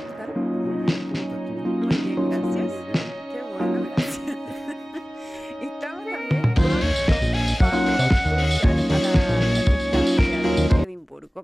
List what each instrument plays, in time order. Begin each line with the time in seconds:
Already playing: violin section C#4 D#4 D#5, downlifter
0.35 tine electric piano F#3 A#3 C#4 D#4 F4
0.88 snare
1.14 snare
1.65 tine electric piano F#3 A#3 C#4 D#4 F4
1.91 snare
2.17 tine electric piano F#3 A#3 C#4 D#4 F4
2.43 tine electric piano F#3 A#3 C#4 D#4 F4
2.94 snare
3.59 tine electric piano F#3 A#3 C#4 D#4 F4
3.97 snare
6.05 flute A#4
6.30 violin section F#4, high tom
6.44 mid tom
6.56 analog synth bass D#2, tine electric piano F#3 A#3 C#4 D#4 F4, violin section C#4 D#5, flute C5, kick, crash, tambourine, impact
6.70 tambourine
6.81 analog synth bass D#2, flute C#5, open hi-hat
6.96 tambourine
7.08 flute D#5, kick, snare, tambourine
7.22 analog synth bass A#1, tambourine
7.34 flute G#5, open hi-hat
7.48 tambourine
7.60 analog synth bass F#2, flute F#5, kick, tambourine
7.72 tine electric piano F#3 A#3 C#4 D#4 F4, tambourine
7.86 open hi-hat
7.99 analog synth bass C3, tambourine
8.11 kick, snare, tambourine
8.25 analog synth bass D#2, tambourine
8.38 open hi-hat
8.51 tambourine
8.62 analog synth bass D#2, tine electric piano F#3 A#3 C#4 D#4 F4, flute C#5, kick, tambourine
8.78 tambourine
8.89 analog synth bass D#2, flute C#5, open hi-hat
9.04 tambourine
9.14 kick, snare, tambourine
9.29 analog synth bass A#1, tambourine
9.41 snare, open hi-hat
9.55 tambourine
9.67 analog synth bass C#2, kick, tambourine
9.80 analog synth bass C#2, tambourine
9.92 analog synth bass C#2, tine electric piano F#3 A#3 C#4 D#4 F4, open hi-hat
10.07 tambourine
10.18 flute A#4, kick, snare
10.33 tambourine
10.44 analog synth bass D#2, tine electric piano F#3 A#3 C#4 D#4 F4, open hi-hat
10.57 analog synth bass D#2, tambourine
10.70 analog synth bass D#2, tine electric piano F#3 A#3 C#4 D#4 F4, flute C5, kick, tambourine